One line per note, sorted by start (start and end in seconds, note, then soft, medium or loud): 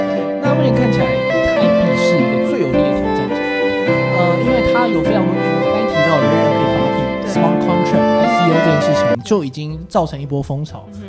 0.00 0.16 G3 soft
0.00 0.16 D4 soft
0.00 0.16 G4 soft
0.00 0.15 B4 soft
0.00 0.15 D5 medium
0.16 0.45 D4 soft
0.16 0.45 G4 soft
0.16 0.44 B4 soft
0.44 1.02 C3 medium
0.44 1.02 E3 medium
0.44 1.01 G3 medium
0.44 1.02 C4 medium
0.44 1.02 E4 medium
0.44 1.03 C5 medium
0.75 1.02 B4 medium
1.00 1.32 G3 soft
1.00 1.32 C4 soft
1.00 1.32 E4 medium
1.00 1.31 C5 medium
1.00 1.32 C5 medium
1.30 1.60 E4 soft
1.30 1.60 C5 soft
1.30 1.58 E5 medium
1.34 1.61 G3 soft
1.34 1.61 C4 soft
1.56 1.87 D5 medium
1.61 2.18 F3 medium
1.61 2.17 A3 medium
1.61 2.18 C4 medium
1.61 2.18 F4 medium
1.61 2.18 C5 medium
1.87 2.42 C5 medium
2.18 2.47 A3 soft
2.18 2.47 C4 soft
2.18 2.46 F4 medium
2.18 2.46 C5 soft
2.47 2.73 C4 soft
2.47 2.74 F4 soft
2.47 2.72 C5 soft
2.73 3.30 G3 medium
2.73 3.29 D4 medium
2.73 3.31 G4 medium
2.73 3.31 C5 medium
3.04 3.30 A4 medium
3.30 3.61 G3 soft
3.30 3.61 D4 medium
3.30 3.60 G4 medium
3.30 3.89 B4 medium
3.30 3.59 B4 medium
3.60 3.86 D4 soft
3.60 3.86 G4 soft
3.60 3.87 B4 soft
3.86 4.45 C3 medium
3.86 5.05 E3 medium
3.86 4.46 G3 medium
3.86 4.47 C4 medium
3.86 4.46 E4 medium
3.86 4.47 C5 medium
3.86 4.45 C5 medium
4.46 4.77 G3 soft
4.46 4.76 C4 soft
4.46 4.76 E4 soft
4.46 4.88 C5 medium
4.46 4.76 C5 soft
4.77 5.03 G3 soft
4.77 5.05 C4 soft
4.77 5.05 E4 soft
4.77 5.05 C5 soft
5.04 5.63 C3 medium
5.04 5.63 E3 medium
5.04 5.62 G3 medium
5.04 5.63 D4 medium
5.04 5.64 E4 medium
5.04 5.64 C5 medium
5.34 5.63 G4 medium
5.34 5.63 B4 medium
5.62 6.20 G3 soft
5.62 6.21 D4 soft
5.62 6.20 E4 medium
5.62 5.94 G4 medium
5.62 5.93 C5 medium
5.62 6.21 C5 medium
5.94 6.20 C5 medium
5.94 6.19 E5 medium
6.20 6.79 A2 medium
6.20 6.79 E3 medium
6.20 6.78 G3 medium
6.20 6.78 C4 medium
6.20 6.79 E4 medium
6.20 6.79 A4 medium
6.20 6.53 A4 medium
6.20 6.52 D5 medium
6.51 7.09 A4 medium
6.51 7.09 C5 medium
6.79 7.35 G3 soft
6.79 7.35 C4 soft
6.79 7.35 E4 medium
6.79 7.35 A4 medium
7.34 7.93 D3 medium
7.34 7.91 A3 medium
7.34 7.91 D4 medium
7.34 7.92 F4 medium
7.34 7.92 A4 medium
7.66 7.93 A4 medium
7.66 7.92 C5 medium
7.92 8.51 A3 soft
7.92 8.50 D4 soft
7.92 8.51 F4 soft
7.92 8.51 A4 soft
7.92 8.27 A4 medium
7.92 8.25 D5 medium
8.24 8.53 D5 medium
8.24 8.51 F5 medium
8.51 9.08 G3 medium
8.51 9.09 D4 medium
8.51 9.09 G4 medium
8.51 9.09 B4 medium
8.51 8.83 B4 medium
8.51 8.83 E5 medium
8.82 9.15 B4 medium
8.82 9.15 D5 medium
9.09 9.15 G3 soft
9.09 9.15 D4 soft
9.09 9.15 G4 soft
9.09 9.15 B4 medium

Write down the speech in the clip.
对，那目前看起来以太币是一个最有力的挑战者。呃，因为它有非常多应用，刚才提到人人可以发币，smart contract ICO 这件事情就已经造成一波风潮。